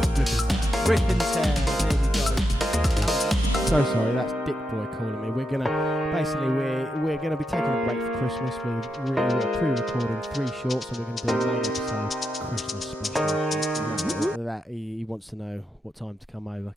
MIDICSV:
0, 0, Header, 1, 4, 480
1, 0, Start_track
1, 0, Key_signature, -4, "major"
1, 0, Tempo, 468750
1, 31, Time_signature, 4, 2, 24, 8
1, 14702, End_track
2, 0, Start_track
2, 0, Title_t, "Upright piano"
2, 0, Program_c, 0, 0
2, 0, Note_on_c, 0, 58, 76
2, 0, Note_on_c, 0, 65, 70
2, 0, Note_on_c, 0, 68, 72
2, 0, Note_on_c, 0, 70, 72
2, 0, Note_on_c, 0, 73, 71
2, 0, Note_on_c, 0, 79, 85
2, 723, Note_off_c, 0, 65, 0
2, 724, Note_off_c, 0, 58, 0
2, 724, Note_off_c, 0, 68, 0
2, 724, Note_off_c, 0, 70, 0
2, 724, Note_off_c, 0, 73, 0
2, 724, Note_off_c, 0, 79, 0
2, 751, Note_on_c, 0, 58, 97
2, 751, Note_on_c, 0, 65, 85
2, 751, Note_on_c, 0, 68, 89
2, 751, Note_on_c, 0, 70, 86
2, 751, Note_on_c, 0, 77, 103
2, 752, Note_on_c, 0, 73, 84
2, 859, Note_off_c, 0, 58, 0
2, 859, Note_off_c, 0, 65, 0
2, 859, Note_off_c, 0, 68, 0
2, 859, Note_off_c, 0, 70, 0
2, 859, Note_off_c, 0, 73, 0
2, 859, Note_off_c, 0, 77, 0
2, 878, Note_on_c, 0, 58, 93
2, 878, Note_on_c, 0, 65, 86
2, 878, Note_on_c, 0, 68, 86
2, 878, Note_on_c, 0, 70, 85
2, 878, Note_on_c, 0, 73, 86
2, 878, Note_on_c, 0, 77, 106
2, 1110, Note_off_c, 0, 58, 0
2, 1110, Note_off_c, 0, 65, 0
2, 1110, Note_off_c, 0, 68, 0
2, 1110, Note_off_c, 0, 70, 0
2, 1110, Note_off_c, 0, 73, 0
2, 1110, Note_off_c, 0, 77, 0
2, 1229, Note_on_c, 0, 70, 91
2, 1230, Note_on_c, 0, 58, 97
2, 1230, Note_on_c, 0, 65, 89
2, 1230, Note_on_c, 0, 68, 91
2, 1230, Note_on_c, 0, 73, 92
2, 1230, Note_on_c, 0, 77, 109
2, 1463, Note_off_c, 0, 58, 0
2, 1463, Note_off_c, 0, 65, 0
2, 1463, Note_off_c, 0, 68, 0
2, 1463, Note_off_c, 0, 70, 0
2, 1463, Note_off_c, 0, 73, 0
2, 1463, Note_off_c, 0, 77, 0
2, 1710, Note_on_c, 0, 56, 78
2, 1710, Note_on_c, 0, 65, 70
2, 1710, Note_on_c, 0, 68, 70
2, 1710, Note_on_c, 0, 70, 71
2, 1710, Note_on_c, 0, 72, 72
2, 1710, Note_on_c, 0, 77, 84
2, 2643, Note_off_c, 0, 56, 0
2, 2643, Note_off_c, 0, 65, 0
2, 2643, Note_off_c, 0, 68, 0
2, 2643, Note_off_c, 0, 70, 0
2, 2643, Note_off_c, 0, 72, 0
2, 2643, Note_off_c, 0, 77, 0
2, 2670, Note_on_c, 0, 70, 85
2, 2671, Note_on_c, 0, 56, 95
2, 2671, Note_on_c, 0, 65, 88
2, 2671, Note_on_c, 0, 68, 86
2, 2671, Note_on_c, 0, 72, 85
2, 2671, Note_on_c, 0, 75, 104
2, 2779, Note_off_c, 0, 56, 0
2, 2779, Note_off_c, 0, 65, 0
2, 2779, Note_off_c, 0, 68, 0
2, 2779, Note_off_c, 0, 70, 0
2, 2779, Note_off_c, 0, 72, 0
2, 2779, Note_off_c, 0, 75, 0
2, 2798, Note_on_c, 0, 56, 92
2, 2798, Note_on_c, 0, 65, 86
2, 2798, Note_on_c, 0, 70, 86
2, 2798, Note_on_c, 0, 72, 85
2, 2798, Note_on_c, 0, 75, 106
2, 2799, Note_on_c, 0, 68, 87
2, 3030, Note_off_c, 0, 56, 0
2, 3030, Note_off_c, 0, 65, 0
2, 3030, Note_off_c, 0, 68, 0
2, 3030, Note_off_c, 0, 70, 0
2, 3030, Note_off_c, 0, 72, 0
2, 3030, Note_off_c, 0, 75, 0
2, 3151, Note_on_c, 0, 56, 98
2, 3151, Note_on_c, 0, 65, 89
2, 3151, Note_on_c, 0, 68, 89
2, 3151, Note_on_c, 0, 70, 91
2, 3151, Note_on_c, 0, 72, 91
2, 3151, Note_on_c, 0, 75, 107
2, 3384, Note_off_c, 0, 56, 0
2, 3384, Note_off_c, 0, 65, 0
2, 3384, Note_off_c, 0, 68, 0
2, 3384, Note_off_c, 0, 70, 0
2, 3384, Note_off_c, 0, 72, 0
2, 3384, Note_off_c, 0, 75, 0
2, 3631, Note_on_c, 0, 48, 76
2, 3631, Note_on_c, 0, 67, 72
2, 3631, Note_on_c, 0, 70, 71
2, 3631, Note_on_c, 0, 72, 72
2, 3631, Note_on_c, 0, 77, 86
2, 3632, Note_on_c, 0, 63, 71
2, 3856, Note_off_c, 0, 48, 0
2, 3856, Note_off_c, 0, 63, 0
2, 3856, Note_off_c, 0, 67, 0
2, 3856, Note_off_c, 0, 70, 0
2, 3856, Note_off_c, 0, 72, 0
2, 3871, Note_on_c, 0, 48, 70
2, 3871, Note_on_c, 0, 70, 66
2, 3871, Note_on_c, 0, 72, 66
2, 3872, Note_on_c, 0, 63, 66
2, 3872, Note_on_c, 0, 67, 65
2, 3872, Note_on_c, 0, 75, 80
2, 4111, Note_off_c, 0, 77, 0
2, 5764, Note_off_c, 0, 48, 0
2, 5764, Note_off_c, 0, 63, 0
2, 5764, Note_off_c, 0, 67, 0
2, 5764, Note_off_c, 0, 70, 0
2, 5764, Note_off_c, 0, 72, 0
2, 5764, Note_off_c, 0, 75, 0
2, 5790, Note_on_c, 0, 51, 74
2, 5790, Note_on_c, 0, 63, 66
2, 5790, Note_on_c, 0, 68, 68
2, 5790, Note_on_c, 0, 73, 68
2, 5791, Note_on_c, 0, 70, 69
2, 5791, Note_on_c, 0, 75, 79
2, 7683, Note_off_c, 0, 51, 0
2, 7683, Note_off_c, 0, 63, 0
2, 7683, Note_off_c, 0, 68, 0
2, 7683, Note_off_c, 0, 73, 0
2, 7684, Note_off_c, 0, 70, 0
2, 7684, Note_off_c, 0, 75, 0
2, 7709, Note_on_c, 0, 58, 74
2, 7709, Note_on_c, 0, 68, 66
2, 7709, Note_on_c, 0, 70, 65
2, 7709, Note_on_c, 0, 73, 66
2, 7709, Note_on_c, 0, 77, 79
2, 7710, Note_on_c, 0, 65, 68
2, 9363, Note_off_c, 0, 58, 0
2, 9363, Note_off_c, 0, 65, 0
2, 9363, Note_off_c, 0, 68, 0
2, 9363, Note_off_c, 0, 70, 0
2, 9363, Note_off_c, 0, 73, 0
2, 9363, Note_off_c, 0, 77, 0
2, 9390, Note_on_c, 0, 56, 74
2, 9390, Note_on_c, 0, 65, 67
2, 9390, Note_on_c, 0, 68, 66
2, 9390, Note_on_c, 0, 70, 67
2, 9390, Note_on_c, 0, 72, 68
2, 9390, Note_on_c, 0, 75, 79
2, 11523, Note_off_c, 0, 56, 0
2, 11523, Note_off_c, 0, 65, 0
2, 11523, Note_off_c, 0, 68, 0
2, 11523, Note_off_c, 0, 70, 0
2, 11523, Note_off_c, 0, 72, 0
2, 11523, Note_off_c, 0, 75, 0
2, 11550, Note_on_c, 0, 63, 67
2, 11550, Note_on_c, 0, 67, 67
2, 11550, Note_on_c, 0, 70, 68
2, 11550, Note_on_c, 0, 72, 68
2, 11551, Note_on_c, 0, 48, 73
2, 11551, Note_on_c, 0, 75, 81
2, 13443, Note_off_c, 0, 48, 0
2, 13443, Note_off_c, 0, 63, 0
2, 13443, Note_off_c, 0, 67, 0
2, 13443, Note_off_c, 0, 70, 0
2, 13443, Note_off_c, 0, 72, 0
2, 13443, Note_off_c, 0, 75, 0
2, 13470, Note_on_c, 0, 51, 76
2, 13470, Note_on_c, 0, 63, 66
2, 13470, Note_on_c, 0, 68, 66
2, 13470, Note_on_c, 0, 70, 67
2, 13470, Note_on_c, 0, 73, 69
2, 13470, Note_on_c, 0, 75, 84
2, 14702, Note_off_c, 0, 51, 0
2, 14702, Note_off_c, 0, 63, 0
2, 14702, Note_off_c, 0, 68, 0
2, 14702, Note_off_c, 0, 70, 0
2, 14702, Note_off_c, 0, 73, 0
2, 14702, Note_off_c, 0, 75, 0
2, 14702, End_track
3, 0, Start_track
3, 0, Title_t, "FM bass"
3, 0, Program_c, 1, 39
3, 29, Note_on_c, 1, 34, 101
3, 598, Note_off_c, 1, 34, 0
3, 638, Note_on_c, 1, 32, 89
3, 729, Note_off_c, 1, 32, 0
3, 877, Note_on_c, 1, 41, 88
3, 1069, Note_off_c, 1, 41, 0
3, 1117, Note_on_c, 1, 46, 90
3, 1208, Note_off_c, 1, 46, 0
3, 1597, Note_on_c, 1, 34, 101
3, 1688, Note_off_c, 1, 34, 0
3, 1837, Note_on_c, 1, 32, 93
3, 1928, Note_off_c, 1, 32, 0
3, 1950, Note_on_c, 1, 32, 98
3, 2518, Note_off_c, 1, 32, 0
3, 2559, Note_on_c, 1, 29, 88
3, 2649, Note_off_c, 1, 29, 0
3, 2799, Note_on_c, 1, 39, 86
3, 2989, Note_off_c, 1, 39, 0
3, 3038, Note_on_c, 1, 44, 92
3, 3129, Note_off_c, 1, 44, 0
3, 3518, Note_on_c, 1, 32, 100
3, 3609, Note_off_c, 1, 32, 0
3, 3758, Note_on_c, 1, 29, 94
3, 3849, Note_off_c, 1, 29, 0
3, 14702, End_track
4, 0, Start_track
4, 0, Title_t, "Drums"
4, 30, Note_on_c, 9, 36, 110
4, 30, Note_on_c, 9, 42, 66
4, 31, Note_off_c, 9, 42, 0
4, 31, Note_on_c, 9, 42, 90
4, 34, Note_on_c, 9, 82, 59
4, 132, Note_off_c, 9, 36, 0
4, 134, Note_off_c, 9, 42, 0
4, 137, Note_off_c, 9, 82, 0
4, 159, Note_on_c, 9, 38, 47
4, 162, Note_on_c, 9, 82, 36
4, 262, Note_off_c, 9, 38, 0
4, 265, Note_off_c, 9, 82, 0
4, 270, Note_on_c, 9, 46, 99
4, 271, Note_on_c, 9, 38, 47
4, 271, Note_on_c, 9, 42, 70
4, 373, Note_off_c, 9, 38, 0
4, 373, Note_off_c, 9, 42, 0
4, 373, Note_off_c, 9, 46, 0
4, 398, Note_on_c, 9, 42, 55
4, 398, Note_on_c, 9, 76, 61
4, 402, Note_on_c, 9, 82, 71
4, 500, Note_off_c, 9, 42, 0
4, 500, Note_off_c, 9, 76, 0
4, 504, Note_off_c, 9, 82, 0
4, 510, Note_on_c, 9, 36, 97
4, 510, Note_on_c, 9, 42, 68
4, 511, Note_off_c, 9, 42, 0
4, 511, Note_on_c, 9, 38, 118
4, 511, Note_on_c, 9, 42, 88
4, 513, Note_off_c, 9, 38, 0
4, 513, Note_on_c, 9, 38, 123
4, 514, Note_on_c, 9, 82, 61
4, 612, Note_off_c, 9, 36, 0
4, 613, Note_off_c, 9, 42, 0
4, 616, Note_off_c, 9, 38, 0
4, 617, Note_off_c, 9, 82, 0
4, 638, Note_on_c, 9, 38, 39
4, 638, Note_on_c, 9, 42, 54
4, 642, Note_on_c, 9, 82, 35
4, 741, Note_off_c, 9, 38, 0
4, 741, Note_off_c, 9, 42, 0
4, 745, Note_off_c, 9, 82, 0
4, 750, Note_on_c, 9, 46, 87
4, 751, Note_on_c, 9, 42, 67
4, 852, Note_off_c, 9, 46, 0
4, 854, Note_off_c, 9, 42, 0
4, 878, Note_on_c, 9, 42, 53
4, 882, Note_on_c, 9, 82, 69
4, 980, Note_off_c, 9, 42, 0
4, 984, Note_off_c, 9, 82, 0
4, 990, Note_on_c, 9, 36, 112
4, 990, Note_on_c, 9, 42, 69
4, 991, Note_off_c, 9, 42, 0
4, 991, Note_on_c, 9, 42, 92
4, 993, Note_on_c, 9, 38, 62
4, 994, Note_on_c, 9, 82, 60
4, 1092, Note_off_c, 9, 36, 0
4, 1093, Note_off_c, 9, 42, 0
4, 1096, Note_off_c, 9, 38, 0
4, 1097, Note_off_c, 9, 82, 0
4, 1118, Note_on_c, 9, 38, 53
4, 1122, Note_on_c, 9, 82, 35
4, 1221, Note_off_c, 9, 38, 0
4, 1224, Note_off_c, 9, 82, 0
4, 1230, Note_on_c, 9, 46, 101
4, 1231, Note_on_c, 9, 38, 105
4, 1231, Note_on_c, 9, 42, 80
4, 1332, Note_off_c, 9, 46, 0
4, 1333, Note_off_c, 9, 38, 0
4, 1333, Note_off_c, 9, 42, 0
4, 1361, Note_on_c, 9, 82, 68
4, 1464, Note_off_c, 9, 82, 0
4, 1470, Note_on_c, 9, 36, 100
4, 1470, Note_on_c, 9, 42, 67
4, 1471, Note_off_c, 9, 42, 0
4, 1471, Note_on_c, 9, 42, 63
4, 1473, Note_on_c, 9, 38, 112
4, 1474, Note_on_c, 9, 82, 59
4, 1572, Note_off_c, 9, 36, 0
4, 1573, Note_off_c, 9, 42, 0
4, 1576, Note_off_c, 9, 38, 0
4, 1576, Note_off_c, 9, 82, 0
4, 1598, Note_on_c, 9, 38, 106
4, 1598, Note_on_c, 9, 42, 80
4, 1602, Note_on_c, 9, 82, 36
4, 1701, Note_off_c, 9, 38, 0
4, 1701, Note_off_c, 9, 42, 0
4, 1704, Note_off_c, 9, 82, 0
4, 1710, Note_on_c, 9, 46, 89
4, 1812, Note_off_c, 9, 46, 0
4, 1838, Note_on_c, 9, 42, 56
4, 1839, Note_off_c, 9, 42, 0
4, 1839, Note_on_c, 9, 42, 60
4, 1842, Note_on_c, 9, 82, 72
4, 1941, Note_off_c, 9, 42, 0
4, 1945, Note_off_c, 9, 82, 0
4, 1950, Note_on_c, 9, 36, 113
4, 1951, Note_on_c, 9, 38, 108
4, 1951, Note_on_c, 9, 42, 82
4, 1955, Note_on_c, 9, 82, 57
4, 2052, Note_off_c, 9, 36, 0
4, 2054, Note_off_c, 9, 38, 0
4, 2054, Note_off_c, 9, 42, 0
4, 2057, Note_off_c, 9, 82, 0
4, 2083, Note_on_c, 9, 82, 34
4, 2185, Note_off_c, 9, 82, 0
4, 2191, Note_on_c, 9, 42, 63
4, 2191, Note_on_c, 9, 46, 101
4, 2194, Note_on_c, 9, 38, 60
4, 2293, Note_off_c, 9, 46, 0
4, 2294, Note_off_c, 9, 42, 0
4, 2296, Note_off_c, 9, 38, 0
4, 2318, Note_on_c, 9, 42, 57
4, 2318, Note_on_c, 9, 76, 61
4, 2319, Note_on_c, 9, 38, 42
4, 2322, Note_on_c, 9, 82, 74
4, 2420, Note_off_c, 9, 42, 0
4, 2420, Note_off_c, 9, 76, 0
4, 2421, Note_off_c, 9, 38, 0
4, 2424, Note_off_c, 9, 82, 0
4, 2430, Note_on_c, 9, 36, 99
4, 2431, Note_on_c, 9, 38, 118
4, 2431, Note_on_c, 9, 42, 90
4, 2434, Note_off_c, 9, 38, 0
4, 2434, Note_on_c, 9, 38, 124
4, 2435, Note_on_c, 9, 82, 61
4, 2532, Note_off_c, 9, 36, 0
4, 2534, Note_off_c, 9, 42, 0
4, 2536, Note_off_c, 9, 38, 0
4, 2537, Note_off_c, 9, 82, 0
4, 2559, Note_on_c, 9, 42, 57
4, 2563, Note_on_c, 9, 82, 35
4, 2661, Note_off_c, 9, 42, 0
4, 2665, Note_off_c, 9, 82, 0
4, 2670, Note_on_c, 9, 46, 89
4, 2671, Note_on_c, 9, 38, 104
4, 2671, Note_on_c, 9, 42, 80
4, 2772, Note_off_c, 9, 46, 0
4, 2774, Note_off_c, 9, 38, 0
4, 2774, Note_off_c, 9, 42, 0
4, 2798, Note_on_c, 9, 38, 35
4, 2798, Note_on_c, 9, 42, 55
4, 2802, Note_on_c, 9, 82, 71
4, 2900, Note_off_c, 9, 42, 0
4, 2901, Note_off_c, 9, 38, 0
4, 2904, Note_off_c, 9, 82, 0
4, 2911, Note_on_c, 9, 36, 111
4, 2911, Note_on_c, 9, 42, 69
4, 2911, Note_on_c, 9, 76, 63
4, 2912, Note_off_c, 9, 42, 0
4, 2912, Note_on_c, 9, 38, 91
4, 2912, Note_on_c, 9, 42, 69
4, 2915, Note_on_c, 9, 82, 60
4, 2975, Note_off_c, 9, 38, 0
4, 2975, Note_off_c, 9, 42, 0
4, 2975, Note_on_c, 9, 38, 91
4, 2975, Note_on_c, 9, 42, 70
4, 3013, Note_off_c, 9, 36, 0
4, 3013, Note_off_c, 9, 76, 0
4, 3017, Note_off_c, 9, 82, 0
4, 3038, Note_off_c, 9, 38, 0
4, 3038, Note_off_c, 9, 42, 0
4, 3038, Note_on_c, 9, 38, 89
4, 3038, Note_on_c, 9, 42, 69
4, 3043, Note_on_c, 9, 82, 34
4, 3094, Note_off_c, 9, 38, 0
4, 3094, Note_off_c, 9, 42, 0
4, 3094, Note_on_c, 9, 38, 89
4, 3094, Note_on_c, 9, 42, 69
4, 3145, Note_off_c, 9, 82, 0
4, 3151, Note_off_c, 9, 42, 0
4, 3151, Note_on_c, 9, 42, 83
4, 3151, Note_on_c, 9, 46, 104
4, 3197, Note_off_c, 9, 38, 0
4, 3253, Note_off_c, 9, 42, 0
4, 3253, Note_off_c, 9, 46, 0
4, 3278, Note_on_c, 9, 38, 46
4, 3282, Note_on_c, 9, 82, 70
4, 3381, Note_off_c, 9, 38, 0
4, 3385, Note_off_c, 9, 82, 0
4, 3390, Note_on_c, 9, 36, 103
4, 3390, Note_on_c, 9, 38, 119
4, 3390, Note_on_c, 9, 42, 89
4, 3393, Note_off_c, 9, 38, 0
4, 3393, Note_on_c, 9, 38, 122
4, 3394, Note_on_c, 9, 82, 56
4, 3493, Note_off_c, 9, 36, 0
4, 3493, Note_off_c, 9, 42, 0
4, 3495, Note_off_c, 9, 38, 0
4, 3496, Note_off_c, 9, 82, 0
4, 3522, Note_on_c, 9, 82, 36
4, 3624, Note_off_c, 9, 82, 0
4, 3630, Note_on_c, 9, 46, 90
4, 3630, Note_on_c, 9, 76, 64
4, 3631, Note_on_c, 9, 42, 69
4, 3732, Note_off_c, 9, 46, 0
4, 3732, Note_off_c, 9, 76, 0
4, 3734, Note_off_c, 9, 42, 0
4, 3757, Note_on_c, 9, 42, 57
4, 3761, Note_on_c, 9, 82, 70
4, 3859, Note_off_c, 9, 42, 0
4, 3864, Note_off_c, 9, 82, 0
4, 3874, Note_on_c, 9, 82, 50
4, 3976, Note_off_c, 9, 82, 0
4, 4002, Note_on_c, 9, 82, 31
4, 4105, Note_off_c, 9, 82, 0
4, 4243, Note_on_c, 9, 82, 64
4, 4345, Note_off_c, 9, 82, 0
4, 4355, Note_on_c, 9, 82, 53
4, 4458, Note_off_c, 9, 82, 0
4, 4483, Note_on_c, 9, 82, 31
4, 4585, Note_off_c, 9, 82, 0
4, 4722, Note_on_c, 9, 82, 59
4, 4825, Note_off_c, 9, 82, 0
4, 4835, Note_on_c, 9, 82, 52
4, 4937, Note_off_c, 9, 82, 0
4, 4963, Note_on_c, 9, 82, 31
4, 5065, Note_off_c, 9, 82, 0
4, 5202, Note_on_c, 9, 82, 62
4, 5304, Note_off_c, 9, 82, 0
4, 5315, Note_on_c, 9, 82, 53
4, 5417, Note_off_c, 9, 82, 0
4, 5442, Note_on_c, 9, 82, 32
4, 5545, Note_off_c, 9, 82, 0
4, 5681, Note_on_c, 9, 82, 64
4, 5784, Note_off_c, 9, 82, 0
4, 5794, Note_on_c, 9, 82, 48
4, 5896, Note_off_c, 9, 82, 0
4, 5922, Note_on_c, 9, 82, 30
4, 6024, Note_off_c, 9, 82, 0
4, 6161, Note_on_c, 9, 82, 61
4, 6264, Note_off_c, 9, 82, 0
4, 6274, Note_on_c, 9, 82, 52
4, 6377, Note_off_c, 9, 82, 0
4, 6402, Note_on_c, 9, 82, 30
4, 6504, Note_off_c, 9, 82, 0
4, 6641, Note_on_c, 9, 82, 59
4, 6744, Note_off_c, 9, 82, 0
4, 6754, Note_on_c, 9, 82, 52
4, 6856, Note_off_c, 9, 82, 0
4, 6882, Note_on_c, 9, 82, 30
4, 6984, Note_off_c, 9, 82, 0
4, 7121, Note_on_c, 9, 82, 60
4, 7224, Note_off_c, 9, 82, 0
4, 7234, Note_on_c, 9, 82, 49
4, 7336, Note_off_c, 9, 82, 0
4, 7362, Note_on_c, 9, 82, 31
4, 7464, Note_off_c, 9, 82, 0
4, 7602, Note_on_c, 9, 82, 62
4, 7704, Note_off_c, 9, 82, 0
4, 7715, Note_on_c, 9, 82, 48
4, 7817, Note_off_c, 9, 82, 0
4, 7842, Note_on_c, 9, 82, 29
4, 7944, Note_off_c, 9, 82, 0
4, 8081, Note_on_c, 9, 82, 62
4, 8183, Note_off_c, 9, 82, 0
4, 8194, Note_on_c, 9, 82, 51
4, 8296, Note_off_c, 9, 82, 0
4, 8322, Note_on_c, 9, 82, 30
4, 8424, Note_off_c, 9, 82, 0
4, 8561, Note_on_c, 9, 82, 59
4, 8664, Note_off_c, 9, 82, 0
4, 8673, Note_on_c, 9, 82, 50
4, 8776, Note_off_c, 9, 82, 0
4, 8801, Note_on_c, 9, 82, 29
4, 8903, Note_off_c, 9, 82, 0
4, 9041, Note_on_c, 9, 82, 61
4, 9143, Note_off_c, 9, 82, 0
4, 9153, Note_on_c, 9, 82, 51
4, 9255, Note_off_c, 9, 82, 0
4, 9281, Note_on_c, 9, 82, 30
4, 9383, Note_off_c, 9, 82, 0
4, 9520, Note_on_c, 9, 82, 61
4, 9623, Note_off_c, 9, 82, 0
4, 9634, Note_on_c, 9, 82, 49
4, 9736, Note_off_c, 9, 82, 0
4, 9761, Note_on_c, 9, 82, 31
4, 9863, Note_off_c, 9, 82, 0
4, 10001, Note_on_c, 9, 82, 62
4, 10103, Note_off_c, 9, 82, 0
4, 10113, Note_on_c, 9, 82, 53
4, 10215, Note_off_c, 9, 82, 0
4, 10241, Note_on_c, 9, 82, 30
4, 10343, Note_off_c, 9, 82, 0
4, 10481, Note_on_c, 9, 82, 58
4, 10583, Note_off_c, 9, 82, 0
4, 10593, Note_on_c, 9, 82, 53
4, 10695, Note_off_c, 9, 82, 0
4, 10721, Note_on_c, 9, 82, 30
4, 10823, Note_off_c, 9, 82, 0
4, 10961, Note_on_c, 9, 82, 62
4, 11063, Note_off_c, 9, 82, 0
4, 11074, Note_on_c, 9, 82, 49
4, 11176, Note_off_c, 9, 82, 0
4, 11201, Note_on_c, 9, 82, 31
4, 11304, Note_off_c, 9, 82, 0
4, 11441, Note_on_c, 9, 82, 62
4, 11544, Note_off_c, 9, 82, 0
4, 11554, Note_on_c, 9, 82, 52
4, 11657, Note_off_c, 9, 82, 0
4, 11681, Note_on_c, 9, 82, 32
4, 11784, Note_off_c, 9, 82, 0
4, 11921, Note_on_c, 9, 82, 65
4, 12023, Note_off_c, 9, 82, 0
4, 12034, Note_on_c, 9, 82, 55
4, 12136, Note_off_c, 9, 82, 0
4, 12161, Note_on_c, 9, 82, 31
4, 12264, Note_off_c, 9, 82, 0
4, 12401, Note_on_c, 9, 82, 63
4, 12504, Note_off_c, 9, 82, 0
4, 12514, Note_on_c, 9, 82, 54
4, 12617, Note_off_c, 9, 82, 0
4, 12641, Note_on_c, 9, 82, 31
4, 12744, Note_off_c, 9, 82, 0
4, 12881, Note_on_c, 9, 82, 64
4, 12984, Note_off_c, 9, 82, 0
4, 12993, Note_on_c, 9, 82, 52
4, 13096, Note_off_c, 9, 82, 0
4, 13121, Note_on_c, 9, 82, 33
4, 13224, Note_off_c, 9, 82, 0
4, 13361, Note_on_c, 9, 82, 65
4, 13464, Note_off_c, 9, 82, 0
4, 13473, Note_on_c, 9, 82, 53
4, 13576, Note_off_c, 9, 82, 0
4, 13601, Note_on_c, 9, 82, 32
4, 13703, Note_off_c, 9, 82, 0
4, 13840, Note_on_c, 9, 82, 66
4, 13943, Note_off_c, 9, 82, 0
4, 13952, Note_on_c, 9, 82, 55
4, 14055, Note_off_c, 9, 82, 0
4, 14081, Note_on_c, 9, 82, 33
4, 14183, Note_off_c, 9, 82, 0
4, 14321, Note_on_c, 9, 82, 65
4, 14423, Note_off_c, 9, 82, 0
4, 14433, Note_on_c, 9, 82, 55
4, 14535, Note_off_c, 9, 82, 0
4, 14561, Note_on_c, 9, 82, 33
4, 14664, Note_off_c, 9, 82, 0
4, 14702, End_track
0, 0, End_of_file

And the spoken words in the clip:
Rip and tear. Rip and tear. There we go. Alan, what the? F- So sorry, that's Dick Boy calling me. We're gonna basically we're we're gonna be taking a break for Christmas. We're re we're pre-recording three shorts, and we're gonna do a main episode Christmas special. And that Whoop, little, that he, he wants to know what time to come over.